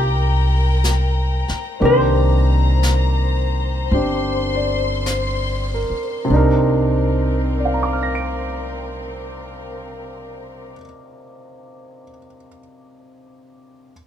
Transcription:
Already playing: upright bass C2, grand piano G#3 A#3 C4 D#4 G5, hollow-body jazz guitar G4, string section A#4 G5 A#5
0.84 snare, hi-hat pedal
1.48 muted upright bass stroke, snare
1.80 upright bass C2, grand piano D#3 A#3 C4 D4 G4, string section C5 A#5, brush sweep
1.85 hollow-body jazz guitar C5
2.83 snare, hi-hat pedal
3.88 upright bass G1, grand piano C4, hollow-body jazz guitar A#4, string section C6, brush sweep
3.94 grand piano D4 G4
4.55 grand piano D5
5.06 grand piano C5, snare, hi-hat pedal
5.74 grand piano A#4
5.90 muted upright bass stroke
6.25 grand piano C3 C4, string section A#4
6.29 upright bass C2, string section C4, grand piano D4
6.33 grand piano D#4 A#4
7.58 grand piano D5
7.65 grand piano F5
7.74 grand piano A#5
7.83 grand piano D6
7.93 grand piano F6
8.03 grand piano A#6
8.15 grand piano D7

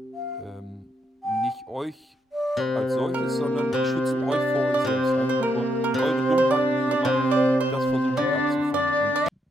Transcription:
0.14 xiao F5
1.23 xiao G5
2.32 xiao D5
2.57 guzheng C3, xiao C5
2.88 xiao C5
3.14 horsehead fiddle A#3, pipa A#4, dizi A#4
3.18 xiao A#4
3.23 dizi C5
3.32 dizi A#4
3.58 pipa A#4
3.72 guzheng C3, horsehead fiddle C4, dizi C5, xiao C5, pipa C5
4.11 xiao D4
4.15 xiao F4 G4
4.21 xiao A#4, dizi F5
4.25 xiao C5 D5
4.30 horsehead fiddle D4, dizi D5, pipa D5
4.74 pipa D5
4.80 dizi D5
4.85 guzheng C3, horsehead fiddle C4, xiao C5, pipa C5, dizi C5
5.29 pipa C5
5.40 horsehead fiddle A#3, xiao A#4, pipa A#4, dizi A#4
5.84 pipa A#4
5.94 guzheng C3, horsehead fiddle C4, xiao C5, dizi C5
5.99 pipa C5
6.37 dizi C5, pipa C5
6.51 horsehead fiddle D4, pipa D5, xiao D5, dizi D5
6.91 pipa D5
7.05 guzheng C3, horsehead fiddle C4, pipa C5, dizi C5, xiao C5
7.31 pipa D5
7.36 xiao D5
7.60 horsehead fiddle C4, pipa C5, dizi C5, xiao C5
8.17 guzheng D3, horsehead fiddle D4, pipa D5, dizi D5, xiao D5
8.51 pipa C5
8.74 horsehead fiddle D4, pipa D5, dizi D5, xiao D5
9.16 pipa D5

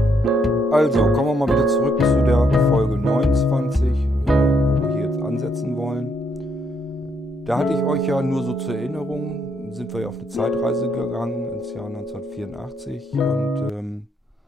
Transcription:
Already playing: upright bass G#1
0.24 tine electric piano A#3 F4 G#4 C5 C#5
0.44 upright bass A#1
0.93 upright bass G#1, tine electric piano A#3 F4 G#4 C5 C#5
1.47 upright bass A#1, tine electric piano A#3 F4 G#4 C5 C#5
1.99 upright bass C#2, tine electric piano C#3 C#4 E4 B4 D#5
2.51 upright bass B1, tine electric piano C#3 C#4 E4 B4 D#5
3.04 tine electric piano C#3 C#4 E4 B4 D#5
3.23 upright bass C#2
3.74 upright bass C#2
4.26 upright bass C#2, tine electric piano C#3 C#4 E4 B4 D#5
4.76 tine electric piano D#3 C#4 F4
4.82 tine electric piano F#4 D#5
7.56 tine electric piano F#3 C#4 G#4
7.61 tine electric piano A4 E5
10.35 tine electric piano A#3 F4 G#4
10.40 tine electric piano C5 C#5
13.13 tine electric piano C#3 C#4 E4
13.18 tine electric piano B4 D#5

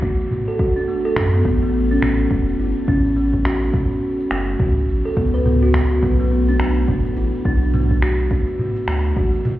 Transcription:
0.02 sub bass A1, kalimba F#4, kick
0.20 cabasa
0.31 mid tom, cabasa
0.48 kalimba A4, cabasa
0.59 kalimba F#4, kick
0.76 kalimba D4, cabasa
0.88 kalimba A3, cabasa
1.05 kalimba A4, cabasa
1.16 sub bass F#2, finger snap, kick, mid tom
1.34 kalimba B3, cabasa
1.45 sub bass A1, kalimba B3, kick, cabasa
1.63 kalimba A3, cabasa
1.74 kalimba B3
1.91 kalimba C#4, cabasa
2.02 sub bass A1, kalimba A3, finger snap, mid tom, cabasa
2.20 cabasa
2.31 sub bass E1, kick
2.49 cabasa
2.59 sub bass G1, kalimba E4, cabasa
2.77 cabasa
2.88 sub bass A1, kalimba C#4, kick, mid tom
3.06 cabasa
3.17 kalimba A3, cabasa
3.34 kick, cabasa
3.45 kalimba F#4, finger snap
3.63 cabasa
3.74 kick, mid tom, cabasa
3.91 cabasa
4.20 cabasa
4.31 sub bass F#1, kalimba A3, finger snap, cabasa
4.49 cabasa
4.59 sub bass C#2, kalimba F#4, kick, mid tom
4.78 cabasa
4.88 sub bass A1, cabasa
5.05 kalimba A4, cabasa
5.17 sub bass C#2, kalimba B3, kick
5.34 sub bass C#2, kalimba B4, cabasa
5.45 kalimba B3, mid tom, cabasa
5.63 kalimba F#4, cabasa
5.74 finger snap, kick
5.91 kalimba F#4, cabasa
6.02 sub bass B1, kalimba B3, kick, mid tom, open hi-hat, cabasa
6.20 kalimba A3, open hi-hat, cabasa
6.31 kalimba B3
6.48 kalimba D4, open hi-hat, cabasa
6.59 sub bass B1, kalimba A3, finger snap, open hi-hat, cabasa
6.77 cabasa
6.88 sub bass F#1, kick, mid tom
7.05 open hi-hat, cabasa
7.17 sub bass A1, kalimba E4, open hi-hat, cabasa
7.35 cabasa
7.45 sub bass B1, kalimba D4, kick
7.62 open hi-hat, cabasa
7.74 kalimba A3, mid tom, open hi-hat, cabasa
7.91 kick, cabasa
8.02 kalimba F#4, finger snap
8.19 open hi-hat, cabasa
8.31 kick, open hi-hat, cabasa
8.48 open hi-hat, cabasa
8.59 mid tom
8.76 open hi-hat, cabasa
8.88 sub bass D2, kalimba A3, finger snap, open hi-hat, cabasa
9.05 cabasa
9.16 sub bass A1, kalimba F#4, kick
9.33 open hi-hat, cabasa
9.45 mid tom, open hi-hat, cabasa

